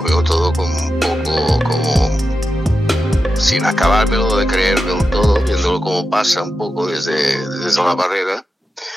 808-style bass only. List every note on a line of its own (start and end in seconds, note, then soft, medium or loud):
0.08 1.45 D#2 loud
1.49 1.94 A#2 loud
1.96 2.63 G#1 loud
2.66 2.91 G#2 loud
2.89 3.02 D#2 loud
3.01 3.12 G#2 loud
3.13 3.49 G#1 loud
3.48 3.81 D#3 loud
3.83 4.96 F1 loud
5.00 5.23 F1 loud
5.24 5.69 C2 loud